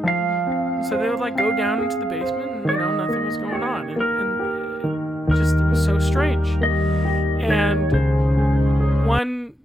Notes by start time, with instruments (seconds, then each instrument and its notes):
0.04 grand piano F3
0.08 electric slide guitar F5
0.47 grand piano C4
0.91 grand piano C5
1.35 grand piano C4, electric slide guitar F5
1.78 grand piano G#4
2.21 grand piano C5
2.65 grand piano D#3
2.69 electric slide guitar D#5
3.09 grand piano A#3
3.52 grand piano G4, electric slide guitar C#5
3.96 grand piano A#3
4.00 electric slide guitar A#4
4.39 grand piano G4
4.84 grand piano D#3
5.27 fingered electric bass D#2, grand piano D#3, analog synth pad D#3 G3 A#3 G4, electric slide guitar A#4
5.72 grand piano A#3
6.17 grand piano G4
6.61 grand piano A#3, electric slide guitar D#5
7.05 grand piano G4
7.48 grand piano D#3, electric slide guitar C#5
7.92 fingered electric bass C#2, grand piano C#3, analog synth pad G#3 C#4 G#4, electric slide guitar C5
8.37 grand piano G#3
8.80 grand piano G#4